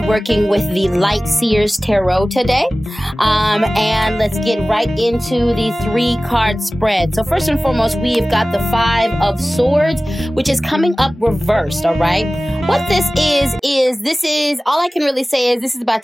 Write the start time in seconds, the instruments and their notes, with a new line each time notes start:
Already playing: fingered electric bass F1
0.02 clean electric guitar G3, tenor saxophone D#4
0.29 fingered electric bass F1, clean electric guitar F3, tenor saxophone D#4
0.57 fingered electric bass C2, clean electric guitar D#3
0.71 clean electric guitar F3
0.83 fingered electric bass F1, tenor saxophone A#3
0.98 clean electric guitar D#3
1.11 fingered electric bass F1
1.24 clean electric guitar D#3
1.51 fingered electric bass F1, clean electric guitar G3
1.64 muted clean electric guitar stroke
1.78 fingered electric bass F1
1.91 clean electric guitar C3
2.05 fingered electric bass F1
2.17 clean electric guitar G3
2.44 fingered electric bass F1, clean electric guitar F3
2.71 fingered electric bass C2, clean electric guitar D#3
2.86 clean electric guitar F3
2.98 fingered electric bass F1
3.13 clean electric guitar C3
3.25 fingered electric bass F1, tenor saxophone D#4
3.40 clean electric guitar D#3
3.53 tenor saxophone F4
3.66 fingered electric bass F1, clean electric guitar G3
3.79 clean electric guitar D#3
3.92 fingered electric bass F1
4.05 clean electric guitar C3, tenor saxophone F4
4.20 fingered electric bass F1
4.32 clean electric guitar G3, tenor saxophone D#4
4.59 fingered electric bass F1, clean electric guitar F3
4.85 fingered electric bass C2, clean electric guitar D#3, tenor saxophone D#4
5.00 clean electric guitar F3
5.13 fingered electric bass F1, tenor saxophone F4
5.26 clean electric guitar D#3
5.38 fingered electric bass F1
5.54 clean electric guitar D#3
5.79 fingered electric bass F1, clean electric guitar G3
5.92 clean electric guitar D#3
6.07 fingered electric bass F1
6.18 clean electric guitar C3
6.33 fingered electric bass F1
6.45 clean electric guitar G3
6.72 fingered electric bass F1, clean electric guitar F3
6.98 fingered electric bass G1, clean electric guitar D#3
7.13 clean electric guitar F3
7.26 fingered electric bass F1, tenor saxophone C4
7.40 clean electric guitar D#3, tenor saxophone D#4
7.53 fingered electric bass F1
7.66 fingered electric bass F1, clean electric guitar D#3
7.93 clean electric guitar G3
8.20 fingered electric bass C2
8.32 fingered electric bass F2, clean electric guitar C3, tenor saxophone F4
8.59 fingered electric bass F1, clean electric guitar G3
8.86 fingered electric bass F1, clean electric guitar F3, tenor saxophone F4
9.12 fingered electric bass F1, clean electric guitar D#3
9.26 fingered electric bass C2
9.39 fingered electric bass F2, tenor saxophone D#4
9.54 clean electric guitar D#3
9.66 fingered electric bass F2
9.80 clean electric guitar D#3
9.93 fingered electric bass F1
10.07 clean electric guitar G3
10.19 fingered electric bass D#2, clean electric guitar D#3
10.46 fingered electric bass D#2, clean electric guitar C3
10.73 clean electric guitar G3
10.99 fingered electric bass D#2, clean electric guitar F3
11.26 fingered electric bass F1, clean electric guitar D#3
11.41 clean electric guitar F3
11.54 tenor saxophone C4
11.68 clean electric guitar D#3, tenor saxophone D#4
11.95 fingered electric bass F1, clean electric guitar D#3
12.22 clean electric guitar G3
12.34 clean electric guitar D#3
12.48 fingered electric bass C2
12.60 fingered electric bass F2, clean electric guitar C3, tenor saxophone F4
12.87 fingered electric bass F1, clean electric guitar G3
13.14 fingered electric bass F1, clean electric guitar F3, tenor saxophone F4
13.41 fingered electric bass F1
13.55 fingered electric bass C2, muted clean electric guitar stroke